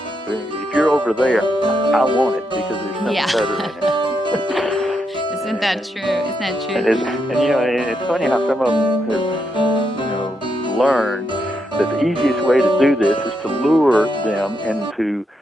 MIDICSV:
0, 0, Header, 1, 2, 480
1, 0, Start_track
1, 0, Tempo, 882353
1, 398, Time_signature, 3, 2, 24, 8
1, 4232, Tempo, 874636
1, 7112, Tempo, 894188
1, 8128, End_track
2, 0, Start_track
2, 0, Title_t, "Harpsichord"
2, 0, Program_c, 0, 6
2, 0, Note_on_c, 0, 59, 74
2, 0, Note_on_c, 0, 71, 64
2, 30, Note_on_c, 0, 64, 58
2, 150, Note_off_c, 0, 64, 0
2, 150, Note_on_c, 0, 66, 70
2, 271, Note_off_c, 0, 66, 0
2, 276, Note_on_c, 0, 67, 61
2, 382, Note_off_c, 0, 59, 0
2, 383, Note_off_c, 0, 71, 0
2, 392, Note_off_c, 0, 67, 0
2, 398, Note_on_c, 0, 55, 78
2, 399, Note_on_c, 0, 67, 70
2, 399, Note_on_c, 0, 76, 75
2, 547, Note_off_c, 0, 55, 0
2, 548, Note_off_c, 0, 67, 0
2, 639, Note_on_c, 0, 54, 81
2, 640, Note_on_c, 0, 64, 89
2, 756, Note_off_c, 0, 54, 0
2, 761, Note_on_c, 0, 55, 75
2, 788, Note_off_c, 0, 64, 0
2, 865, Note_off_c, 0, 76, 0
2, 876, Note_off_c, 0, 55, 0
2, 880, Note_on_c, 0, 57, 66
2, 880, Note_on_c, 0, 60, 83
2, 881, Note_on_c, 0, 74, 69
2, 995, Note_off_c, 0, 60, 0
2, 1000, Note_on_c, 0, 62, 78
2, 1028, Note_off_c, 0, 57, 0
2, 1115, Note_off_c, 0, 62, 0
2, 1123, Note_on_c, 0, 55, 82
2, 1123, Note_on_c, 0, 64, 93
2, 1270, Note_off_c, 0, 55, 0
2, 1270, Note_off_c, 0, 64, 0
2, 1344, Note_off_c, 0, 74, 0
2, 1363, Note_on_c, 0, 54, 75
2, 1364, Note_on_c, 0, 66, 95
2, 1365, Note_on_c, 0, 75, 78
2, 1477, Note_off_c, 0, 66, 0
2, 1483, Note_on_c, 0, 67, 86
2, 1596, Note_off_c, 0, 67, 0
2, 1602, Note_on_c, 0, 69, 92
2, 1747, Note_off_c, 0, 69, 0
2, 1823, Note_off_c, 0, 54, 0
2, 1823, Note_off_c, 0, 75, 0
2, 1839, Note_on_c, 0, 52, 84
2, 1840, Note_on_c, 0, 67, 104
2, 1840, Note_on_c, 0, 76, 78
2, 1985, Note_off_c, 0, 52, 0
2, 1985, Note_off_c, 0, 67, 0
2, 1985, Note_off_c, 0, 76, 0
2, 2075, Note_on_c, 0, 55, 86
2, 2076, Note_on_c, 0, 62, 100
2, 2078, Note_on_c, 0, 74, 83
2, 2190, Note_off_c, 0, 74, 0
2, 2195, Note_on_c, 0, 72, 82
2, 2223, Note_off_c, 0, 62, 0
2, 2309, Note_off_c, 0, 72, 0
2, 2312, Note_on_c, 0, 64, 88
2, 2314, Note_on_c, 0, 71, 74
2, 2428, Note_off_c, 0, 64, 0
2, 2437, Note_on_c, 0, 66, 91
2, 2550, Note_off_c, 0, 66, 0
2, 2560, Note_on_c, 0, 67, 102
2, 2706, Note_off_c, 0, 67, 0
2, 2779, Note_off_c, 0, 71, 0
2, 2799, Note_on_c, 0, 64, 89
2, 2799, Note_on_c, 0, 76, 80
2, 3253, Note_off_c, 0, 55, 0
2, 3262, Note_off_c, 0, 64, 0
2, 3263, Note_off_c, 0, 76, 0
2, 3278, Note_on_c, 0, 47, 77
2, 3278, Note_on_c, 0, 62, 68
2, 3393, Note_off_c, 0, 62, 0
2, 3398, Note_on_c, 0, 64, 61
2, 3426, Note_off_c, 0, 47, 0
2, 3513, Note_off_c, 0, 64, 0
2, 3520, Note_on_c, 0, 50, 75
2, 3520, Note_on_c, 0, 66, 69
2, 3634, Note_off_c, 0, 66, 0
2, 3639, Note_on_c, 0, 67, 63
2, 3668, Note_off_c, 0, 50, 0
2, 3754, Note_off_c, 0, 67, 0
2, 3762, Note_on_c, 0, 47, 66
2, 3762, Note_on_c, 0, 64, 62
2, 3875, Note_off_c, 0, 47, 0
2, 3877, Note_on_c, 0, 48, 64
2, 3909, Note_off_c, 0, 64, 0
2, 3992, Note_off_c, 0, 48, 0
2, 3993, Note_on_c, 0, 62, 67
2, 3994, Note_on_c, 0, 50, 81
2, 4142, Note_off_c, 0, 50, 0
2, 4142, Note_off_c, 0, 62, 0
2, 4233, Note_on_c, 0, 52, 78
2, 4233, Note_on_c, 0, 60, 69
2, 4351, Note_off_c, 0, 52, 0
2, 4354, Note_on_c, 0, 54, 72
2, 4383, Note_off_c, 0, 60, 0
2, 4471, Note_off_c, 0, 54, 0
2, 4472, Note_on_c, 0, 59, 66
2, 4473, Note_on_c, 0, 55, 76
2, 4623, Note_off_c, 0, 55, 0
2, 4623, Note_off_c, 0, 59, 0
2, 4713, Note_on_c, 0, 57, 81
2, 4713, Note_on_c, 0, 62, 88
2, 4863, Note_off_c, 0, 57, 0
2, 4863, Note_off_c, 0, 62, 0
2, 4957, Note_on_c, 0, 60, 85
2, 4958, Note_on_c, 0, 54, 80
2, 5074, Note_off_c, 0, 54, 0
2, 5075, Note_on_c, 0, 52, 79
2, 5106, Note_off_c, 0, 60, 0
2, 5193, Note_off_c, 0, 52, 0
2, 5200, Note_on_c, 0, 50, 73
2, 5201, Note_on_c, 0, 57, 81
2, 5315, Note_off_c, 0, 57, 0
2, 5317, Note_on_c, 0, 59, 78
2, 5347, Note_off_c, 0, 50, 0
2, 5433, Note_off_c, 0, 59, 0
2, 5437, Note_on_c, 0, 48, 87
2, 5437, Note_on_c, 0, 60, 91
2, 5585, Note_off_c, 0, 60, 0
2, 5586, Note_off_c, 0, 48, 0
2, 5677, Note_on_c, 0, 63, 91
2, 5678, Note_on_c, 0, 47, 84
2, 5793, Note_off_c, 0, 63, 0
2, 5800, Note_on_c, 0, 64, 84
2, 5914, Note_off_c, 0, 64, 0
2, 5917, Note_on_c, 0, 66, 91
2, 6065, Note_off_c, 0, 66, 0
2, 6141, Note_off_c, 0, 47, 0
2, 6158, Note_on_c, 0, 64, 91
2, 6159, Note_on_c, 0, 76, 85
2, 6160, Note_on_c, 0, 43, 84
2, 6305, Note_off_c, 0, 64, 0
2, 6307, Note_off_c, 0, 43, 0
2, 6391, Note_on_c, 0, 62, 84
2, 6393, Note_on_c, 0, 45, 81
2, 6541, Note_off_c, 0, 62, 0
2, 6542, Note_off_c, 0, 45, 0
2, 6621, Note_off_c, 0, 76, 0
2, 6634, Note_on_c, 0, 47, 66
2, 6634, Note_on_c, 0, 59, 74
2, 6634, Note_on_c, 0, 74, 64
2, 6750, Note_off_c, 0, 59, 0
2, 6755, Note_on_c, 0, 61, 77
2, 6783, Note_off_c, 0, 47, 0
2, 6871, Note_off_c, 0, 61, 0
2, 6871, Note_on_c, 0, 54, 75
2, 6872, Note_on_c, 0, 62, 87
2, 7022, Note_off_c, 0, 54, 0
2, 7023, Note_off_c, 0, 62, 0
2, 7102, Note_off_c, 0, 74, 0
2, 7111, Note_on_c, 0, 52, 70
2, 7113, Note_on_c, 0, 73, 67
2, 7114, Note_on_c, 0, 64, 82
2, 7230, Note_off_c, 0, 64, 0
2, 7230, Note_on_c, 0, 66, 72
2, 7260, Note_off_c, 0, 52, 0
2, 7347, Note_off_c, 0, 66, 0
2, 7349, Note_on_c, 0, 47, 62
2, 7350, Note_on_c, 0, 67, 75
2, 7498, Note_off_c, 0, 47, 0
2, 7499, Note_off_c, 0, 67, 0
2, 7576, Note_off_c, 0, 73, 0
2, 7587, Note_on_c, 0, 50, 66
2, 7587, Note_on_c, 0, 66, 63
2, 7588, Note_on_c, 0, 71, 61
2, 7706, Note_off_c, 0, 66, 0
2, 7706, Note_on_c, 0, 64, 58
2, 7826, Note_off_c, 0, 64, 0
2, 7826, Note_on_c, 0, 66, 61
2, 7947, Note_off_c, 0, 66, 0
2, 7948, Note_on_c, 0, 64, 58
2, 8068, Note_off_c, 0, 64, 0
2, 8070, Note_on_c, 0, 62, 51
2, 8128, Note_off_c, 0, 50, 0
2, 8128, Note_off_c, 0, 62, 0
2, 8128, Note_off_c, 0, 71, 0
2, 8128, End_track
0, 0, End_of_file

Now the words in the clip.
If you're over there, I want it because there's something yeah. better in it. Isn't and, that true? Isn't that true? And, it's, and you know, it's funny how some of them have, you know, learned that the easiest way to do this is to lure them into